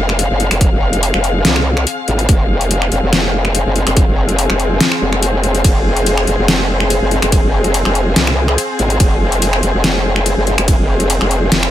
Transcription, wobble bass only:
Already playing: F1
0.30 F#1
0.51 F1
0.72 F1
1.14 F1
1.45 C2
2.08 G#1
2.29 F1
2.92 F1
3.03 F1
3.66 F#1
3.87 F1
4.08 F1
4.50 F1
5.01 F1
5.64 F1
6.27 F1
6.38 F1
7.01 F#1
7.22 F1
7.43 F1
7.85 F1
8.16 C2
8.79 G#1
9.00 F1
9.63 F1
9.74 F1
10.37 F#1
10.58 F1
10.79 F1
11.21 F1
11.52 F1

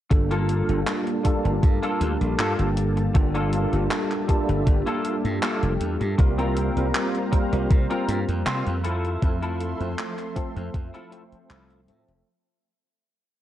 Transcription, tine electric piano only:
0.10 G3 A#3 D4 F4 A4
0.68 G3 A#3 D4 F4 A4
1.23 G3 A#3 D4 F4 A4
3.14 G3 A#3 D4 F4 A4
3.72 G3 A#3 D4 F4 A4
4.27 G3 A#3 D4 F4 A4
6.18 G3 A#3 C4 F4 A#4
6.76 G3 A#3 C4 F4 A#4
7.31 G3 A#3 C4 F4 A#4
9.22 F3 A3 C4 A4 E5
9.80 F3 A3 C4 A4 E5
10.36 F3 A3 C4 A4 E5
11.12 F3 A3 C4 C5 E5
11.88 F3 A3 C4 A4 E5

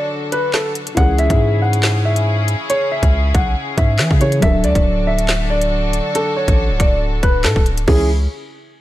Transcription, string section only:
Already playing: D3 D4 F#4 A4
0.97 C#3 C#4 E4 G#4
4.42 D3 D4 F#4 A4
7.88 C#3 C#4 E4 G#4

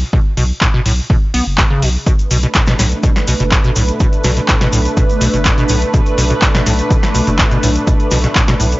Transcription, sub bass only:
0.37 B1
0.86 B1
1.34 B1
1.47 F#1
1.82 B1
2.31 B1
2.79 B1
3.27 B1
3.40 F#1
3.76 B1
4.24 B1
4.73 B1
5.21 B1
5.34 F#1
5.70 B1
6.18 B1
6.66 B1
7.15 B1
7.27 F#1
7.63 B1
8.11 B1
8.60 B1

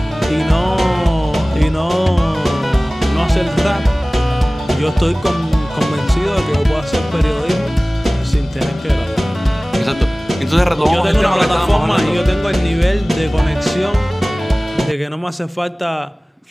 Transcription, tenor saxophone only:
Already playing: E4
0.12 D#4
0.23 D4
0.40 E4
0.51 D4
0.67 B3
0.78 C4
2.18 D5
2.35 B4
2.46 D5
2.63 B4
2.74 G4
2.91 F#4
3.02 G4
3.19 F#4
3.29 E4
3.47 D4
3.58 D4
3.75 E4
3.86 D4
4.03 B3
4.14 B3
5.25 D5
5.53 C#5
5.70 B4
5.80 C#5
5.97 B4
6.09 F#4
6.26 B4
6.37 F#4
6.54 A4
6.65 E4
6.82 C#4
6.94 B3
7.11 A3
7.23 A3
7.40 B3
7.51 C#4
7.67 E4
8.90 E4
9.07 C#4
9.17 B3
9.35 A3
9.46 A3
9.63 B3
9.74 C#4
9.91 E4
11.15 D4
11.31 C4
11.43 B3
11.60 A3
11.71 A3
11.89 B3
12.00 C4
12.16 D4
13.38 E4
13.55 D4
13.94 C4
14.11 A4
14.22 F#4
14.39 E4

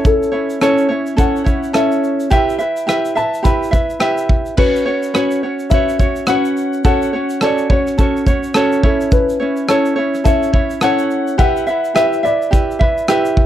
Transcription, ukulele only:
Already playing: C#4 E4 A4 C#5
0.32 C#4 E4 C#5
0.61 C#4 E4 A4 C#5
0.89 C#4 E4 C#5
1.16 C#4 E4 A4 C#5
1.44 C#4 E4 C#5
1.73 C#4 E4 A4 C#5
2.30 E4 G4 B4 E5
2.58 E4 B4 E5
2.87 E4 G4 B4 E5
3.15 E4 B4 E5
3.43 E4 G4 B4 E5
3.71 E4 B4 E5
4.00 E4 G4 B4 E5
4.57 C#4 F#4 B4 C#5
4.86 C#4 F#4 C#5
5.14 C#4 F#4 B4 C#5
5.43 C#4 F#4 C#5
5.71 C#4 F#4 B4 C#5
5.99 C#4 F#4 C#5
6.28 C#4 F#4 B4 C#5
6.84 C#4 F#4 A4 C#5
7.13 C#4 F#4 C#5
7.41 C#4 F#4 A4 C#5
7.70 C#4 F#4 C#5
7.98 C#4 F#4 A4 C#5
8.27 C#4 F#4 C#5
8.54 C#4 F#4 A4 C#5
8.83 C#4 E4 A4 C#5
9.40 C#4 E4 C#5
9.68 C#4 E4 A4 C#5
9.96 C#4 E4 C#5
10.24 C#4 E4 A4 C#5
10.53 C#4 E4 C#5
10.81 C#4 E4 A4 C#5
11.38 E4 G4 B4 E5
11.67 E4 B4 E5
11.95 E4 G4 B4 E5
12.23 E4 B4 E5
12.51 E4 G4 B4 E5
12.79 E4 B4 E5
13.08 E4 G4 B4 E5

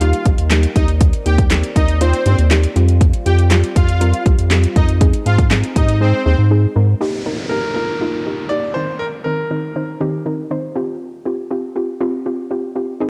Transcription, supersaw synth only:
Already playing: F4 F5
0.76 D#4 D#5
1.26 G4 G5
1.76 D#4 D#5
2.01 C4 C5
2.26 C4 C5
3.26 G4 G5
3.76 F4 F5
4.76 D#4 D#5
5.26 F4 F5
5.76 D#4 D#5
6.01 C4 C5
6.26 C4 C5

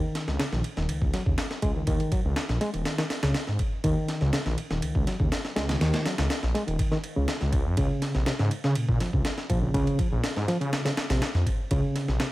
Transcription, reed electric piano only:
Already playing: D#3
0.27 C#3
0.39 C#3
0.52 D#3
0.77 D#3
1.14 F#3
1.26 C#3
1.62 G#3
1.76 D#3
1.87 D#3
2.12 F#3
2.61 G#3
2.74 D#3
2.98 D#3
3.23 C#3
3.84 D#3
4.22 C#3
4.33 C#3
4.46 D#3
4.70 D#3
5.07 F#3
5.20 C#3
5.56 G#3
5.69 D#3
5.81 D#3
6.06 F#3
6.54 G#3
6.67 D#3
6.92 D#3
7.16 C#3
7.77 C#3
8.15 C3
8.27 C3
8.39 C#3
8.64 C#3
9.01 F3
9.14 C3
9.50 F3
9.62 C#3
9.74 C#3
9.99 F3
10.48 F3
10.61 C#3
10.85 C#3
11.10 C3
11.71 C#3
12.08 C3
12.20 C3

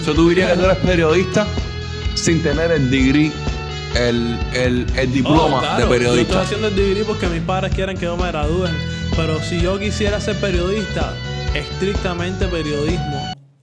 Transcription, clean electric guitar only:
Already playing: A2 E4
0.05 C#4
0.41 E4
0.65 C#4
0.88 E3
1.13 E3 E4
1.36 B3
1.60 E4
1.83 A3
1.95 B3
2.06 G#3
2.30 E4
2.53 B3
2.77 E4
3.01 D3 F#4
3.24 C#4
3.47 F#4
3.71 C#4
3.95 A3
4.18 F#4
4.42 C#4
4.65 E4
4.77 F#4
4.89 A2
5.13 G#3
5.37 C#4
5.60 E4
5.84 C#4
6.08 G#3
6.31 B3
6.44 C#4
6.55 E4
6.79 A2
7.02 G#3
7.26 B3
7.39 C#4
7.50 E4
7.74 C#4
7.97 G#3
8.20 B3
8.32 C#4
8.43 E3
8.67 E3
8.91 G#3
9.14 B3
9.37 E4
9.61 B3
9.85 G#3
10.08 A3
10.19 B3
10.30 E4
10.78 A3
11.02 C#4
11.25 F#4
11.48 C#4
11.73 A3
11.95 C#4
12.19 F#4
12.43 A2
12.66 G#3
12.89 C#4
13.12 D4
13.24 E4

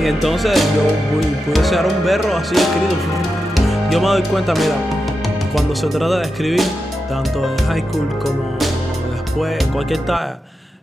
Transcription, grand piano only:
Already playing: A#3 D4 G4 C5
0.56 G#3 C#4 G4 A#4
0.62 D4
1.54 D#3 G#3 D#4 F4 C5
1.63 C#5
2.56 G#3 D#4 F4 D#5
3.56 G#2 G#3 C4 G4 A#4
4.55 G#3 C4 G4 A#4
4.91 A#5
5.25 D#5
5.57 C3 G3 A#3
6.58 E3 G#3 A#3 G#5
6.92 E5
7.26 D#5
7.43 C5
7.59 D#3 G3 G#3
7.93 A#4
8.10 G#4
8.27 F4
8.59 D#3 G3 A3
9.59 C#3 G#3 C4

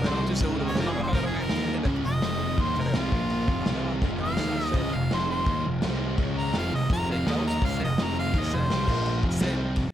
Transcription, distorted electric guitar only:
0.05 C3 G3 C4
0.40 C#3 G#3 C#4
0.77 F2 C3 F3
0.94 F2 C3
1.14 F2 C3 F3
1.49 D#3 A#3 D#4
1.86 C#3 G#3 C#4
2.05 F2 C3
2.22 F2 C3 F3
2.59 D#3 A#3 D#4
2.77 F2 C3
2.95 C3 G3 C4
3.13 A#2 F3 A#3
3.48 F2 C3 F3
3.67 C3 G3 C4
4.03 F2 C3 F3
4.39 D#3 A#3 D#4
4.75 C#3 G#3 C#4
4.94 F2 C3
5.11 F2 C3 F3
5.47 D#3 A#3 D#4
5.66 F2 C3
5.83 C3 G3 C4
6.18 C#3 G#3 C#4
6.55 F2 C3 F3
6.73 F2 C3
6.90 F2 C3 F3
7.26 D#3 A#3 D#4
7.61 C#3 G#3 C#4
7.80 F2 C3
7.99 F2 C3 F3
8.35 D#3 A#3 D#4
8.53 F2 C3
8.70 C3 G3 C4
8.88 A#2 F3 A#3
9.25 F2 C3 F3
9.42 C3 G3 C4

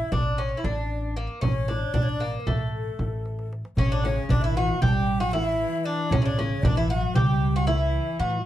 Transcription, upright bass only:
0.12 A1
0.64 A1
1.43 A1
1.94 A1
2.47 A1
2.99 A1
3.77 A1
4.29 A1
4.81 A1
6.11 A1
6.63 A1
7.15 C#2
8.20 A2

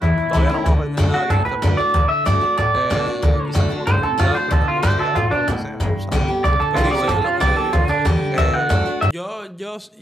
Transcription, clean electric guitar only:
0.01 E4
1.14 F#4
1.30 A4
1.45 B4
1.77 D5
2.09 E5
2.26 D5
2.58 D5
3.87 C5
4.03 A4
4.20 F4
4.35 C5
4.52 A4
4.68 F4
4.83 C5
5.00 A4
5.15 F4
5.31 D4
6.44 D5
6.60 A4
6.75 F4
6.91 D5
7.08 A4
7.24 F4
7.41 D5
7.57 A4
7.73 F4
7.89 D4
8.38 E5
8.54 F#5
9.01 E5

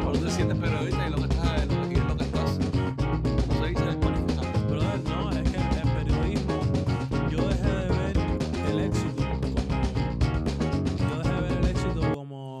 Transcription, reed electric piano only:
Already playing: A#3 D#4 G#4 C5
0.40 A#3 D#4 G#4 C5
2.33 A#3 D#4 G#4 C#5
2.98 A#3 D#4 G#4 C#5
3.24 A#3 D#4 G#4 C#5
3.48 A#3 D#4 G#4 C#5
3.75 A#3 D#4 G#4 C#5
4.02 A#3 D#4 G#4 C5
4.54 A#3 D#4 G#4 C5
5.32 C5
5.58 G#5
6.48 A#3 D#4 G#4 C#5
7.11 A#3 D#4 G#4 C#5
7.38 A#3 D#4 G#4 C#5
7.65 A#3 D#4 G#4 C5
7.89 A#3 D#4 G#4 A#4
8.16 A#3 D#4 G#4 C5
8.67 A#3 D#4 G#4 C5
10.60 A#3 D#4 G#4 C#5
11.24 A#3 D#4 G#4 C#5
11.49 A#3 D#4 G#4 C#5
11.74 A#3 D#4 G#4 C#5
12.02 A#3 D#4 G#4 C#5

